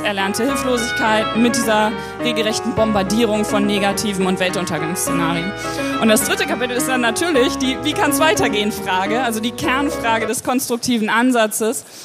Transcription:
<<
  \new Staff \with { instrumentName = "Trumpet section" } { \time 4/4 \key gis \minor \tempo 4 = 210 r8 <e' gis'>8 <gis' b'>8 <b' dis''>8 <cis'' e''>8 <dis'' fis''>4 <cis'' e''>8 | <cis'' e''>8 <b' dis''>8 <ais' cis''>8 <ais' cis''>8 <g' ais'>4. r8 | r1 | r1 |
r8 <e' gis'>8 <gis' b'>8 <b' dis''>8 <cis'' e''>8 <dis'' fis''>4 <cis'' e''>8 | <e'' gis''>8 <cis'' e''>8 <cis'' e''>8 <dis'' fis''>8 <dis'' g''>4. r8 | r1 | r1 |
r1 | }
  \new Staff \with { instrumentName = "Grand piano" } { \time 4/4 \key gis \minor r8 <fis fis' gis'>4 <cis cis' cis''>4 <e e' gis'>4 <e e' gis'>8 | <cis cis' cis''>8 <e e' gis'>8 <cis cis' cis''>8 <g g' ais'>4 <g g' ais'>4 <dis dis' dis''>8~ | <dis dis' dis''>8 <fis fis' gis'>4 <cis cis' cis''>4 <e e' gis'>4 <e e' gis'>8 | <cis cis' cis''>8 <e e' gis'>8 <cis cis' cis''>8 <g g' ais'>4 <g g' ais'>4 <dis dis' dis''>8~ |
<dis dis' dis''>8 <fis fis' gis'>4 <cis cis' cis''>4 <e e' gis'>4 <e e' gis'>8 | <cis cis' cis''>8 <e e' gis'>8 <cis cis' cis''>8 <g g' ais'>4 <g g' ais'>4 <dis dis' dis''>8~ | <dis dis' dis''>8 <fis fis' gis'>4 <cis cis' cis''>4 <e e' gis'>4 <e e' gis'>8 | <cis cis' cis''>8 <e e' gis'>8 <cis cis' cis''>8 <g g' ais'>4 <g g' ais'>4 <dis dis' dis''>8 |
r4. <e' b' cis'' e''>4 <cis' e' gis' cis''>8 <dis' dis''>8 <e' b' cis'' e''>8 | }
  \new Staff \with { instrumentName = "Grand piano" } { \time 4/4 \key gis \minor r1 | r1 | r1 | r1 |
r1 | r1 | r1 | r1 |
<ais b fis'>2 <e b dis'>2 | }
  \new Staff \with { instrumentName = "Fingered electric bass" } { \clef bass \time 4/4 \key gis \minor gis,,4. cis,4. ais,,4~ | ais,,4. dis,4. gis,,4~ | gis,,4. cis,4. ais,,4~ | ais,,4. dis,4. gis,,4~ |
gis,,4. cis,4. ais,,4~ | ais,,4. dis,4. gis,,4~ | gis,,4. cis,4. ais,,4~ | ais,,4. dis,4. gis,,4~ |
gis,,4. cis,4. ais,,4 | }
>>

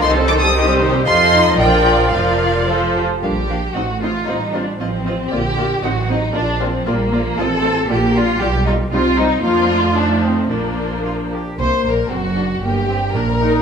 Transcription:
<<
  \new Staff \with { instrumentName = "Violin section" } { \time 2/4 \key bes \major \tempo 4 = 116 c'''8 d'''16 ees'''8 r8. | c'''4 g''4 | f''4. r8 | f''8 f''8 ees''8 ees''8 |
ees''8 ees''8 ees''8 ees''8 | d''8 d''8 ees''8 ees''8 | d''8 d''8 d''8 d''8 | ees''8 ees''8 d''8 d''8 |
d''8 d''8 c''8 c''8 | bes'4 a'4 | bes'4. r8 | c''8 bes'8 fis'4 |
g'4 bes'4 | }
  \new Staff \with { instrumentName = "Violin section" } { \time 2/4 \key bes \major <c'' ees''>16 <g' c''>16 <c'' ees''>16 <g' c''>16 <c'' ees''>16 <g' c''>16 <c'' ees''>16 <g' c''>16 | <a' ees''>4 <bes' d''>4 | <bes' d''>4 <a' c''>8 r8 | g'4 fis'8 f'8 |
ees'8 d'8 c'4 | g'4 fis'8 ees'8 | d'8 c'8 bes4 | a'4 g'8 f'8 |
g'8 ees'8 f'8 ees'8 | f'4 d'8 c'8 | bes4. r8 | c''8 bes'8 fis'4 |
g'4 bes'4 | }
  \new Staff \with { instrumentName = "Viola section" } { \time 2/4 \key bes \major <ees ees'>16 <g c'>16 <ees ees'>16 <g c'>16 <ees ees'>16 <g c'>16 <ees ees'>16 <g c'>16 | <f f'>4 <f f'>4 | <f f'>4 <f f'>8 r8 | <bes d'>8 <bes d'>8 <c' ees'>8 <c' ees'>8 |
<c' f'>8 <c' f'>8 <c' f'>8 <c' f'>8 | <bes f'>8 <bes f'>8 <c' ees'>8 <c' ees'>8 | <bes f'>8 <bes f'>8 <bes f'>8 <bes f'>8 | <c' f'>8 <c' f'>8 <bes f'>8 <bes f'>8 |
<g f'>8 <g f'>8 <g ees'>8 <g ees'>8 | <f d'>4 <f ees'>4 | <f d'>4. r8 | bes4 c'8 d'8 |
bes8 c'8 d'8 ees'8 | }
  \new Staff \with { instrumentName = "Cello section" } { \time 2/4 \key bes \major a'4 g'4 | f'8 ees'8 d'4 | f'4 a'8 g'8 | g8 f8 a4 |
g4 f4 | d4 fis4 | f4 g8 f8 | c'4 bes4 |
g4 c'4 | bes8 a4. | d'4 f'8 g'8 | c8 bes,8 fis,4 |
g,4 bes,4 | }
  \new Staff \with { instrumentName = "Double bass section" } { \clef bass \time 2/4 \key bes \major c,2 | f,4 bes,,4 | f,,4. r8 | bes,,4 a,,4 |
a,,4 a,,4 | bes,,4 a,,4 | bes,,4 bes,,4 | a,,4 bes,,4 |
b,,4 c,4 | f,2 | bes,,4. r8 | c,8 bes,,8 fis,,4 |
g,,4 bes,,4 | }
>>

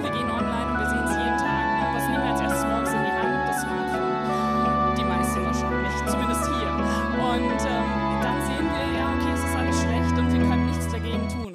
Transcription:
<<
  \new Staff \with { instrumentName = "Violin section" } { \time 4/4 \key a \major \tempo 4 = 84 gis''2 a''2~ | a''1 | gis''2 a''2~ | a''4 cis'''8 a''8 b''8 cis'''8 b''8 cis'''8 | }
  \new Staff \with { instrumentName = "Oboe" } { \time 4/4 \key a \major d''8 e''8 fis''8 gis''8 a''8 gis''8 fis''8 e''8 | a''8 gis''8 fis''8 e''8 d''2 | b'8 e''8 d''8 cis''8 b'8 a'8 gis'8 fis'8 | e'2.~ e'8 r8 | }
  \new Staff \with { instrumentName = "Violin section" } { \time 4/4 \key a \major e'1 | fis'1 | e'1~ | e'2.~ e'8 r8 | }
  \new Staff \with { instrumentName = "Harpsichord" } { \time 4/4 \key a \major << { r8 <gis b e'>4 <gis b e'>8 r8 <a cis' e'>4 <a cis' e'>8 | r8 <a b fis'>4 <a b fis'>8 r8 <a b fis'>4 <a b fis'>8 | r8 <gis b e'>4 <gis b e'>8 r8 <a cis' e'>4 <a cis' e'>8 | r8 <a cis' e'>4 <a cis' e'>8 r8 <gis b e'>4 <gis b e'>8 | } \\ { d,2 cis,2 | d,1~ | d,2 cis,2 | e,2.~ e,8 r8 | } >> }
  \new Staff \with { instrumentName = "Viola section" } { \time 4/4 \key a \major b2 cis'2~ | cis'4 b2.~ | b2 cis'2~ | cis'2 b4. r8 | }
  \new Staff \with { instrumentName = "Cello section" } { \clef bass \time 4/4 \key a \major d,2 cis,2 | d,1~ | d,2 cis,2 | e,2.~ e,8 r8 | }
>>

